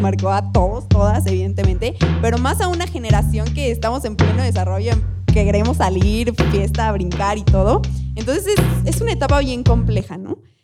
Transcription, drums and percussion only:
0.19 closed hi-hat
0.55 kick, closed hi-hat
0.91 kick, closed hi-hat
1.28 closed hi-hat
1.64 kick, closed hi-hat
2.01 snare, closed hi-hat
2.37 closed hi-hat
2.73 closed hi-hat
3.10 kick, closed hi-hat
3.46 closed hi-hat
3.82 closed hi-hat
4.19 snare, closed hi-hat
4.56 closed hi-hat
4.92 kick, closed hi-hat
5.28 kick, closed hi-hat
5.65 closed hi-hat
6.01 kick, closed hi-hat
6.38 snare, closed hi-hat
6.75 closed hi-hat
7.12 snare, closed hi-hat
7.47 kick, closed hi-hat
7.84 closed hi-hat
8.21 closed hi-hat
8.57 snare, closed hi-hat
8.93 closed hi-hat
9.29 kick, closed hi-hat
9.66 kick, closed hi-hat

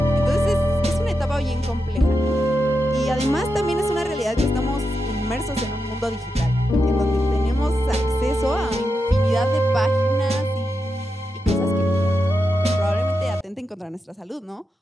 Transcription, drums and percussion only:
0.84 brush sweep, snare, hi-hat pedal
1.62 snare
2.01 brush sweep
3.20 brush sweep, snare, hi-hat pedal
4.38 brush sweep, snare
5.56 brush sweep, snare, hi-hat pedal
6.35 snare
6.74 brush sweep
7.93 brush sweep, snare, hi-hat pedal
8.71 snare
9.11 brush sweep
10.30 brush sweep, snare, hi-hat pedal
11.47 brush sweep, snare
12.65 brush sweep, snare, hi-hat pedal

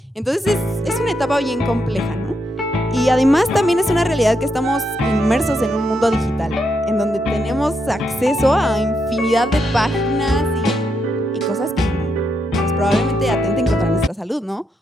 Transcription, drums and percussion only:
9.52 kick, crash
10.27 kick, closed hi-hat
10.65 snare, closed hi-hat
11.41 closed hi-hat
11.78 kick, closed hi-hat
12.54 closed hi-hat
12.91 snare, closed hi-hat
13.66 kick, closed hi-hat
14.04 kick, closed hi-hat

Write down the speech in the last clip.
Entonces es, es una etapa bien compleja, ¿no? Y además también es una realidad que estamos inmersos en un mundo digital, en donde tenemos acceso a infinidad de páginas y, y cosas que pues probablemente atenten contra nuestra salud, ¿no?